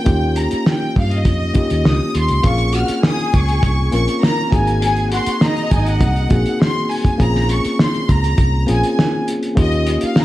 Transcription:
Already playing: G5
0.04 D#2 A#3 C#4 D#4 F4 G4, kick, closed hi-hat
0.36 A#5, closed hi-hat
0.51 muted fingered electric bass stroke, closed hi-hat
0.66 G5, snare
0.96 G2 F5, kick, open hi-hat
1.11 D#5, closed hi-hat
1.25 F2, kick, closed hi-hat
1.53 A#3 C#4 D#4 F4 G4, muted fingered electric bass stroke, kick, closed hi-hat
1.70 D#2, closed hi-hat
1.85 C#2 D#6, snare
2.15 D#2 C6, closed hi-hat
2.29 C#2, closed hi-hat
2.43 A#1 A#3 C4 C#4 F4 G#4 F5 C#6, kick, closed hi-hat
2.58 closed hi-hat
2.73 F#4 F#5 F6, closed hi-hat
2.88 muted fingered electric bass stroke, closed hi-hat
3.03 G#4 G#5 D#6, snare
3.19 closed hi-hat
3.34 C#2 C#6, kick, closed hi-hat
3.48 closed hi-hat
3.63 C2, kick, closed hi-hat
3.92 A#1 A#3 C4 C#4 F4 A#4 C#6, closed hi-hat
4.08 closed hi-hat
4.23 A#4 A#5, snare
4.51 G#1 A#3 C4 D#4 F#4 G#4 G#5, kick, closed hi-hat
4.67 closed hi-hat
4.82 G#4 G#5, closed hi-hat
4.97 closed hi-hat
5.12 F#4 F#5 C6, closed hi-hat
5.26 muted fingered electric bass stroke, closed hi-hat
5.41 D#4 D#5 A#5, snare
5.57 closed hi-hat
5.71 G#1 G#5, kick, closed hi-hat
5.86 F#5, closed hi-hat
6.01 C2, kick, closed hi-hat
6.16 closed hi-hat
6.29 A#1 A#3 C4 D#4 F#4 G#4, kick, closed hi-hat
6.46 closed hi-hat
6.62 C6, snare
6.91 G#5, open hi-hat
7.05 kick, closed hi-hat
7.18 A#1 A#3 C4 C#4 F4 G#4 A#5, kick, closed hi-hat
7.35 snare
7.49 C#6, closed hi-hat
7.65 muted fingered electric bass stroke, closed hi-hat
7.79 C6, snare
7.94 closed hi-hat
8.09 C#2 A#5, kick, closed hi-hat
8.24 closed hi-hat
8.38 C2, kick, closed hi-hat
8.66 A#1 A#3 C4 C#4 F4 G#4, closed hi-hat
8.70 G#5
8.83 closed hi-hat
8.99 snare
9.28 closed hi-hat
9.43 closed hi-hat
9.55 D#2 A#3 C#4 D#4 F4 G4, kick, closed hi-hat
9.60 D#5
9.72 closed hi-hat
9.87 closed hi-hat
10.01 F5, muted fingered electric bass stroke, closed hi-hat
10.16 A#5, snare

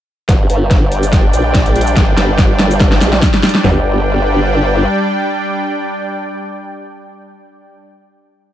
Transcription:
0.29 G1 G3 D4 D5 G5, kick, snare, closed hi-hat
0.50 G1, closed hi-hat
0.71 kick, snare, closed hi-hat
0.92 closed hi-hat
1.03 closed hi-hat, shaker
1.13 kick, snare, closed hi-hat
1.34 A#1, closed hi-hat, shaker
1.55 A#1, kick, snare, closed hi-hat
1.66 closed hi-hat
1.76 closed hi-hat
1.81 closed hi-hat
1.87 shaker
1.97 G1, kick, snare, closed hi-hat
2.17 G1, snare, closed hi-hat
2.38 kick, snare, closed hi-hat
2.59 snare, closed hi-hat
2.71 closed hi-hat, shaker
2.80 kick, snare, closed hi-hat
2.92 snare
3.01 A#1, snare, closed hi-hat, shaker
3.13 snare
3.22 kick, snare, closed hi-hat
3.34 snare, closed hi-hat
3.43 snare, closed hi-hat
3.49 closed hi-hat
3.55 snare
3.64 G1 G3 D4 D5 G5, snare, floor tom

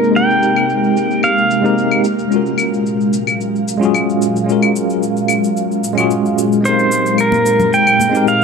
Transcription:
Already playing: C3 G#3 A#3 C4 D#4 G4 A#4
0.04 cabasa
0.11 G#3 C4
0.15 D#4 G4 A#4 G5, cabasa
0.30 cabasa
0.43 cabasa
0.56 cabasa, claves
0.70 cabasa
0.84 cabasa
0.97 cabasa
1.11 cabasa
1.23 F5, cabasa, claves
1.38 cabasa
1.51 cabasa
1.62 G#3 C4 D#4 G4 A#4, cabasa
1.78 cabasa
1.91 cabasa, claves
2.03 A#2 F#3 F5, cabasa
2.19 cabasa
2.28 G#3 C#4, cabasa
2.32 F4 F#4 A#4
2.46 cabasa
2.58 cabasa, claves
2.74 cabasa
2.86 cabasa
3.01 cabasa
3.13 cabasa
3.27 cabasa, claves
3.41 cabasa
3.56 cabasa
3.68 cabasa
3.77 G#3 C#4 F4
3.83 F#4 G#4, cabasa
3.94 cabasa, claves
4.10 cabasa
4.22 cabasa
4.36 cabasa
4.44 G#3 C#4 F4
4.49 F#4 A#4, cabasa
4.63 cabasa, claves
4.76 cabasa
4.90 cabasa
5.03 cabasa
5.17 cabasa
5.28 cabasa, claves
5.44 cabasa
5.57 cabasa
5.72 cabasa
5.84 cabasa
5.93 G#3 C#4
5.97 F4 F#4 G#4, cabasa, claves
6.11 cabasa
6.26 cabasa
6.38 cabasa
6.52 cabasa
6.61 G#3 C4 D#4 G4
6.65 G4 A#4 C5, cabasa
6.79 cabasa
6.92 cabasa
7.06 cabasa
7.18 A#4, cabasa, claves
7.32 high conga, cabasa
7.46 cabasa
7.60 low conga, cabasa
7.73 G5, cabasa
7.87 cabasa, claves
8.00 high conga, cabasa
8.09 G#3 C4 D#4
8.15 G4 A#4, cabasa
8.28 F5, cabasa

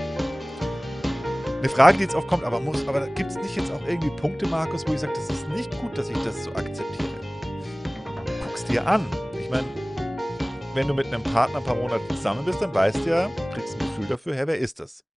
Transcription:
Already playing: D#2 D#3 D4 G4 D5
0.00 A#3 F4 G#4
0.16 G3 A#3 D4 G4 A#4 C5, kick, snare, hi-hat pedal, ride
0.39 A#3 D4 G4 G#4 C5, open hi-hat
0.60 A#1 A#2 D3 F3 G#3 A#3 D4 G#4 A#4 D5, kick, hi-hat pedal, ride
0.81 C2 F3 A#3 D4 G4 G#4 A#4, open hi-hat
1.02 A#1 F3 A#3 D4 F4 G#4, kick, snare, hi-hat pedal, ride
1.24 C2 F3 A#3 D4 F4 G#4 A#4, open hi-hat
1.44 A#1 A#2 F3 G#3 D4 F4 G#4 C5, kick, closed hi-hat
1.65 D4 F4 G#4 A#4
1.69 G#3
1.78 A#1
1.88 G#1 F3 G#3 D4 F4 G#4 A#4, kick, snare, closed hi-hat
2.08 C2 D4 G#4 A#4 C5
2.13 G#3
2.31 A#2 F3 G#3 D4 G#4 A#4 D5, kick, closed hi-hat
2.51 A#1 D4 G4 G#4 A#4
2.56 G#3
2.73 D2 F3 G#3 D4 F4 G#4, kick, snare, closed hi-hat
2.94 G#1 G#3 D4 F4 G4 G#4
3.16 A#1 A#2 F#3 A#3 C#4 F4 F#4, kick, closed hi-hat
3.35 F4 G#4 A#4
3.40 A#3
3.48 A#1
3.58 C2 F#3 A#3 F4 F#4 A#4, kick, snare, closed hi-hat
3.80 A#1 A#3 C#4 F4 G#4 C5
4.01 A#1 A#2 F#3 A#3 C#4 F4 A#4 C#5, kick, closed hi-hat
4.22 C#2 A#3 C#4 F4 F#4 A#4
4.44 F#3 A#3 C#4 F4 G#4, kick, snare, closed hi-hat
4.65 F#1 A#3 C#4 F4 G#4 A#4
4.86 G#1 G#2 D#3 G3 C4 D#4 G4 C5, kick, closed hi-hat
5.07 G3 C4 D#4 F4 G#4 A#4
5.19 G#1
5.29 G1 D#3 G3 C4 D#4 G4 A#4, kick, snare, closed hi-hat
5.50 A#1 C4 D#4 G#4 A#4 C5
5.54 G3
5.71 G#2 D#3 G3 C4 D#4 G#4 D5, kick, closed hi-hat
5.92 G#1 C4 D#4 G4 G#4 A#4
5.96 G3
6.13 C2 G3 D#4 G#4 A#4, kick, snare, closed hi-hat
6.34 F1 C4 D#4 F4 G#4
6.39 G3
6.56 G1 G2 D3 G3 A#3 D4 G4, kick, closed hi-hat
6.78 G3 A#3 D4 F4 G#4 A#4, open hi-hat
6.89 G1
6.99 G#1 D3 G3 A#3 G4 A#4, kick, snare, closed hi-hat
7.21 G1 G3 A#3 D4 G#4 C5, open hi-hat
7.42 G1 G2 D3 G3 A#3 D4 G4 A#4, kick, closed hi-hat
7.63 A#1 G3 A#3 D4 D#4 G4, open hi-hat
7.85 D3 G3 A#3 D4 G4 C5, kick, snare
7.95 high tom
8.05 G#1 G3 A#3 D4 G4 A#4, mid tom
8.17 floor tom
8.26 A#1 A#2 F3 G#3 D4 F4 C5, kick, crash
8.47 G#3 D4 F4 G#4 A#4, open hi-hat
8.51 F3
8.59 A#1
8.69 G#1 A#2 F3 G#3 F4 A#4, kick, snare, closed hi-hat
8.91 C2 F3 G#3 D4 G#4 C5, open hi-hat
9.12 A#2 F3 G#3 D4 A#4 D5, kick, closed hi-hat
9.33 A#1 F3 G#3 D4 G4 A#4, open hi-hat
9.53 D2 A#2 F3 G#3 D4 F4 G#4, kick, snare, closed hi-hat
9.75 G#1 F3 G#3 D4 F4 G4 G#4, open hi-hat
9.96 A#1 A#2 F#3 A#3 C#4 F4 F#4, kick, closed hi-hat
10.17 A#3 C#4 F4 G#4 A#4, open hi-hat
10.29 A#1
10.38 C2 F#3 A#3 C#4 F4 F#4 A#4, kick, snare, closed hi-hat
10.60 A#1 A#3 C#4 F4 G#4 C5, open hi-hat
10.81 A#1 A#2 F#3 A#3 C#4 F4 A#4 C#5, kick, closed hi-hat
11.03 C#2 A#3 C#4 F4 F#4 A#4, open hi-hat
11.25 F#3 A#3 C#4 F4 G#4, kick, snare, closed hi-hat
11.46 F#1 A#3 C#4 F4 G#4 A#4, open hi-hat
11.67 G#1 G#2 D#3 G3 C4 D#4 G4 C5, kick, closed hi-hat
11.87 G3 C4 F4 G#4 A#4, open hi-hat
11.99 G#1
12.10 G1 D#3 G3 C4 D#4 G4 A#4, kick, snare, closed hi-hat
12.31 A#1 G3 C4 D#4 G#4 C5, open hi-hat
12.50 G#2 D#3 G3 C4 G#4 A#4 D5, kick, closed hi-hat
12.54 D#4
12.72 G#1 G3 C4 D#4 G4 G#4 A#4, open hi-hat
12.94 C2 G3 C4 D#4 G#4, kick, snare, closed hi-hat
13.15 F1 C4 D#4 F4 G#4 A#4, open hi-hat
13.19 G3
13.36 G1 G2 D3 G3 A#3 D4 G4 C5, kick, closed hi-hat
13.58 G3 A#3 D4 F4 G#4 A#4, open hi-hat
13.70 G1
13.80 G#1 D3 G3 A#3 D4 G4 A#4, kick, snare, closed hi-hat
14.01 G1 G3 A#3 D4 G#4 C5, open hi-hat

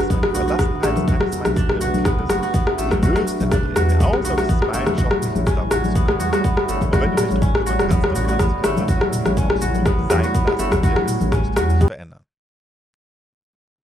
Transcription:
Already playing: A3 D4 F#4 B4
0.10 B3, kick, high conga, shaker
0.23 F#1, cross-stick, muted conga, high conga
0.34 B1 F#4, low conga, shaker
0.48 F#4, shaker
0.59 B1 B3, kick, cross-stick, muted conga, shaker
0.83 A1 A3, cross-stick, shaker
0.96 muted conga, high conga, low conga, shaker
1.08 F#4, kick, shaker
1.20 cross-stick, high conga
1.32 low conga, shaker
1.45 B1, cross-stick, muted conga, high conga, shaker
1.56 D4, kick, shaker
1.69 cross-stick, high conga
1.81 B1 F#4, muted conga, low conga, shaker
1.94 high conga, shaker
2.05 B3, kick, cross-stick, shaker
2.19 muted conga, low conga
2.29 F#1 F#4, cross-stick, high conga, shaker
2.42 F#4, shaker
2.54 B3, kick, muted conga, shaker
2.67 cross-stick
2.78 A1 A3, shaker
2.91 kick, cross-stick, muted conga, high conga, low conga, shaker
3.03 F#4, kick, shaker
3.15 cross-stick, high conga, shaker
3.27 shaker
3.40 B1, muted conga, high conga, shaker
3.51 D4, kick, cross-stick, shaker
3.75 E2 F#4, cross-stick, muted conga, high conga, shaker
3.89 shaker
4.00 B1 B3, kick, high conga, shaker
4.13 cross-stick, muted conga, high conga
4.25 F#4, low conga, shaker
4.38 F#4, cross-stick, shaker
4.49 A1 G3 B3 E4 C#5, kick, muted conga, shaker
4.62 cross-stick
4.73 G1 A3, shaker
4.86 cross-stick, muted conga, high conga, low conga, shaker
4.98 F#4, kick, shaker
5.11 cross-stick, high conga
5.22 mid tom, low conga, shaker
5.35 A1, muted conga, high conga, shaker
5.47 C#4, kick, cross-stick, shaker
5.60 high conga
5.71 A1 F#4, cross-stick, muted conga, low conga, shaker
5.84 high conga, shaker
5.95 B3, kick, shaker
6.08 cross-stick, muted conga, low conga
6.20 E2 F#4, high conga, shaker
6.33 F#4, cross-stick, shaker
6.44 B3, kick, muted conga, shaker
6.57 cross-stick
6.69 G1 A3, shaker
6.81 kick, muted conga, high conga, low conga, shaker
6.93 F#4, kick, cross-stick, shaker
7.06 high conga
7.17 cross-stick, mid tom, shaker
7.30 A1, muted conga, high conga, shaker
7.42 C#4, kick, mid tom, shaker
7.55 cross-stick
7.66 A1 F#4, muted conga, shaker
7.79 E1, cross-stick, shaker
7.91 B3, kick, high conga, shaker
8.03 E2, cross-stick, muted conga, high conga
8.15 A1 F#4, mid tom, low conga, shaker
8.28 F#4, shaker
8.39 A1 B3, kick, cross-stick, muted conga, shaker
8.64 G1 A3, cross-stick, shaker
8.76 muted conga, high conga, low conga, shaker
8.88 F#4, kick, shaker
9.01 cross-stick, high conga
9.12 mid tom, low conga, shaker
9.25 A1, cross-stick, muted conga, high conga, shaker
9.37 C#4, kick, shaker
9.50 cross-stick, high conga
9.61 A1 F#4, muted conga, low conga, shaker
9.75 high conga, shaker
9.86 B3, kick, cross-stick, shaker
9.99 muted conga, low conga
10.10 E2 F#4, cross-stick, high conga, shaker
10.23 F#4, shaker
10.34 B3, kick, muted conga, shaker
10.47 cross-stick
10.59 G1 A3, shaker
10.71 kick, cross-stick, muted conga, high conga, low conga, shaker
10.83 F#4, kick, shaker
10.96 cross-stick, high conga
11.08 mid tom, shaker
11.20 A1, muted conga, high conga, shaker
11.32 C#4, kick, cross-stick, mid tom, shaker
11.56 E2 F#4, cross-stick, muted conga, shaker
11.70 shaker
11.81 B3 G4, kick, high conga, shaker

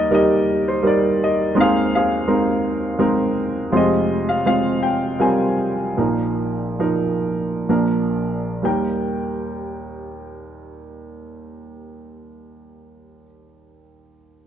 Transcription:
Already playing: D#2 D#3 G3 A#3 D#4 G4 A#4 D5 D#5
0.10 G3 A#3 D#4 A#4 D#5
0.15 G4 A#4
0.68 C5
0.82 G3 A#3 D#4 A#4
0.87 D5
1.24 D#5
1.55 D#2 D#3 G#3 C4 D#4 A#4
1.60 G#4 C5 F5
1.95 G#4 C5 F5
2.27 G#3 C4 D#4 A#4
2.99 G#3 C4 D#4 A#4
3.72 F1 F2 G#3 C4 F4 G4 G#4 C5
3.77 D#5
4.29 F5
4.46 G#3 C4 F4 C5 F5
4.83 G5
5.20 G3 C4 F4 A#4 C5 G#5
5.97 A#1 A#2 F3 A#3 D#4 A#4
6.79 F3 A#3 D#4 A#4
7.69 A#1 A#2 F3 A#3 D4 A#4
8.62 D#2 G3 A#3 D#4 A#4 G5

